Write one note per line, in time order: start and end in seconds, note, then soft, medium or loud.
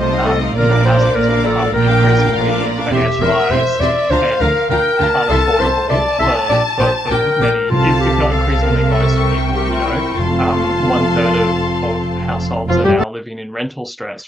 0.00 0.49 C2 medium
0.00 0.49 C3 medium
0.00 0.11 A3 soft
0.00 0.11 F4 soft
0.00 0.25 C5 medium
0.00 0.12 D#5 soft
0.00 0.56 D#5 medium
0.00 0.12 A5 soft
0.11 0.26 C4 soft
0.11 0.27 D#4 soft
0.11 0.27 F5 soft
0.11 0.27 C6 soft
0.26 0.41 A3 soft
0.26 0.41 F4 soft
0.26 0.40 A4 medium
0.26 0.41 D#5 soft
0.26 0.41 A5 soft
0.41 0.56 C4 soft
0.41 0.56 D#4 soft
0.41 0.57 F5 soft
0.41 0.57 C6 soft
0.55 1.08 A#1 medium
0.55 1.08 A#2 medium
0.55 0.70 A#3 medium
0.55 0.70 F4 soft
0.55 0.85 A#4 medium
0.55 1.72 D5 medium
0.55 0.70 D5 medium
0.55 0.70 A#5 medium
0.71 0.86 D4 soft
0.71 0.86 A#4 soft
0.71 0.86 F5 soft
0.71 0.86 D6 soft
0.85 1.01 A#3 soft
0.85 1.01 F4 medium
0.85 1.16 C5 medium
0.85 1.01 D5 soft
0.85 1.01 A#5 soft
1.00 1.15 D4 soft
1.00 1.15 A#4 soft
1.00 1.16 F5 soft
1.00 1.16 D6 soft
1.14 1.68 A#1 medium
1.14 1.67 A#2 medium
1.14 1.29 A#3 soft
1.14 1.29 F4 soft
1.14 1.45 A#4 medium
1.14 1.30 D5 soft
1.14 1.30 A#5 soft
1.29 1.45 D4 soft
1.29 1.45 A#4 soft
1.29 1.45 F5 soft
1.29 1.45 D6 soft
1.45 1.60 A#3 medium
1.45 1.60 F4 soft
1.45 1.73 A4 medium
1.45 1.60 D5 soft
1.45 1.60 A#5 soft
1.59 1.75 D4 soft
1.59 1.75 A#4 soft
1.59 1.75 F5 soft
1.59 1.74 D6 soft
1.74 2.27 A#1 medium
1.74 2.26 A#2 medium
1.74 1.88 A#3 soft
1.74 1.89 F4 soft
1.74 2.61 A#4 medium
1.74 1.89 D5 medium
1.74 2.33 G5 medium
1.74 1.88 A#5 soft
1.89 2.04 D4 soft
1.89 2.04 A#4 soft
1.89 2.04 F5 soft
1.89 2.04 D6 soft
2.04 2.19 A#3 soft
2.04 2.19 F4 soft
2.04 2.19 D5 soft
2.04 2.19 A#5 medium
2.18 2.33 D4 soft
2.18 2.33 A#4 soft
2.18 2.34 F5 soft
2.18 2.34 D6 soft
2.33 2.85 A#1 medium
2.33 2.85 A#2 medium
2.33 2.47 A#3 medium
2.33 2.47 F4 medium
2.33 2.48 D5 soft
2.33 2.64 F5 medium
2.33 2.48 A#5 medium
2.48 2.63 D4 soft
2.48 2.63 A#4 soft
2.48 2.64 F5 soft
2.48 2.64 D6 soft
2.63 2.78 A#3 soft
2.63 2.78 F4 soft
2.63 2.93 D5 medium
2.63 2.78 D5 soft
2.63 2.79 A#5 soft
2.77 2.92 D4 soft
2.77 2.92 A#4 soft
2.77 2.93 F5 soft
2.77 2.93 D6 soft
2.91 3.00 E1 medium
2.91 2.99 E2 medium
2.91 3.00 C4 medium
2.91 3.23 G4 medium
2.91 3.00 G4 medium
2.91 4.11 E5 medium
2.91 3.01 E5 medium
2.91 3.01 C6 medium
3.21 3.29 E1 medium
3.21 3.29 E2 medium
3.21 3.29 C4 soft
3.21 3.29 G4 medium
3.21 3.52 A#4 medium
3.21 3.31 E5 soft
3.21 3.31 C6 soft
3.50 3.58 E1 medium
3.50 3.59 E2 medium
3.50 3.59 C4 soft
3.50 3.59 G4 soft
3.50 3.82 C5 medium
3.50 3.61 E5 soft
3.50 3.61 C6 medium
3.80 3.89 E1 medium
3.80 3.88 E2 medium
3.80 3.89 C4 soft
3.80 3.89 G4 soft
3.80 4.12 D5 medium
3.80 3.90 E5 medium
3.80 3.90 C6 medium
4.10 4.19 D2 medium
4.10 4.18 D3 medium
4.10 4.18 D4 soft
4.10 4.19 F4 medium
4.10 4.42 C5 medium
4.10 4.71 F5 medium
4.10 4.20 F5 medium
4.10 4.20 A#5 medium
4.40 4.48 D2 soft
4.40 4.49 D3 medium
4.40 4.48 D4 soft
4.40 4.48 F4 soft
4.40 4.69 A#4 medium
4.40 4.50 F5 medium
4.40 4.49 A#5 medium
4.69 4.77 D2 medium
4.69 4.79 D3 medium
4.69 4.78 D4 medium
4.69 4.78 F4 medium
4.69 5.29 A#4 medium
4.69 4.79 F5 medium
4.69 5.00 G5 medium
4.69 4.79 A#5 soft
4.99 5.08 D2 medium
4.99 5.08 D3 soft
4.99 5.07 D4 soft
4.99 5.07 F4 medium
4.99 5.08 F5 soft
4.99 5.89 A5 medium
4.99 5.09 A#5 soft
5.29 5.38 C2 medium
5.29 5.38 C3 medium
5.29 5.37 E4 medium
5.29 5.37 A4 medium
5.29 5.61 A4 medium
5.29 5.38 E5 medium
5.29 5.38 C6 medium
5.59 5.68 C2 soft
5.59 5.68 C3 medium
5.59 5.67 E4 soft
5.59 5.67 A4 soft
5.59 5.89 C5 medium
5.59 5.69 E5 soft
5.59 5.68 C6 soft
5.89 5.99 C2 medium
5.89 5.97 C3 medium
5.89 5.97 E4 soft
5.89 5.97 A4 soft
5.89 6.19 D5 medium
5.89 5.98 E5 soft
5.89 7.08 A5 medium
5.89 5.98 C6 soft
6.19 6.28 C2 medium
6.19 6.27 C3 soft
6.19 6.27 E4 soft
6.19 6.27 A4 soft
6.19 6.33 E5 medium
6.19 6.29 E5 soft
6.19 6.29 C6 soft
6.49 6.58 A#1 medium
6.49 6.57 A#2 medium
6.49 6.58 D4 soft
6.49 6.58 G4 soft
6.49 6.63 D5 medium
6.49 6.58 G5 soft
6.49 6.58 D6 soft
6.79 6.88 A#1 soft
6.79 6.87 A#2 medium
6.79 6.88 D4 soft
6.79 6.88 G4 soft
6.79 6.94 C5 medium
6.79 6.87 G5 soft
6.79 6.88 D6 soft
7.09 7.18 A#1 medium
7.09 7.18 A#2 medium
7.09 7.18 D4 soft
7.09 7.18 G4 medium
7.09 7.72 A#4 medium
7.09 7.19 G5 soft
7.09 7.40 G5 medium
7.09 7.19 D6 soft
7.40 7.48 A#1 medium
7.40 7.48 A#2 soft
7.40 7.49 D4 soft
7.40 7.49 G4 soft
7.40 7.49 G5 soft
7.40 7.49 G5 medium
7.40 7.49 D6 soft
7.70 10.13 C2 medium
7.70 10.13 C3 medium
7.70 8.57 C3 medium
7.70 8.27 C4 soft
7.70 7.99 F4 medium
7.70 8.27 A4 medium
7.70 8.27 F5 medium
7.70 8.29 A5 medium
7.70 8.27 A5 medium
8.00 8.32 G4 medium
8.30 8.90 C4 soft
8.30 8.90 A4 soft
8.30 8.61 A4 medium
8.30 8.90 F5 soft
8.30 8.91 F5 soft
8.30 8.90 A5 soft
8.62 8.93 A#4 medium
8.91 9.53 C4 soft
8.91 9.32 A4 medium
8.91 9.53 A#4 soft
8.91 9.53 E5 soft
8.91 9.23 E5 soft
8.91 9.53 C#6 soft
9.23 10.16 G5 soft
9.53 10.16 C4 soft
9.53 9.71 G4 medium
9.53 10.16 A#4 soft
9.53 10.17 E5 soft
9.53 10.16 C#6 soft
9.70 9.84 F4 soft
9.85 10.18 E4 soft
10.16 12.46 F1 soft
10.16 12.46 F2 soft
10.16 11.10 F2 medium
10.16 12.46 C4 soft
10.16 12.39 F4 medium
10.16 12.50 A4 soft
10.16 12.50 F5 soft
10.16 12.39 A5 soft
10.16 12.49 C6 soft
12.68 12.83 F1 medium
12.68 12.83 F2 medium
12.68 12.76 F3 medium
12.68 12.86 F3 medium
12.68 12.75 F4 medium
12.68 12.83 F4 medium
12.68 12.76 F4 medium
12.68 12.84 F4 medium
12.84 12.90 G2 soft
12.84 13.02 G3 medium
12.84 12.92 G3 medium
12.84 12.91 G4 soft
12.84 13.00 G4 soft
12.84 12.90 G4 soft
12.84 12.91 G4 soft
12.84 12.91 G4 medium
12.98 13.04 A1 soft
12.98 13.04 A2 medium
12.98 13.04 A3 medium
12.98 13.04 A4 medium
12.98 13.04 A4 soft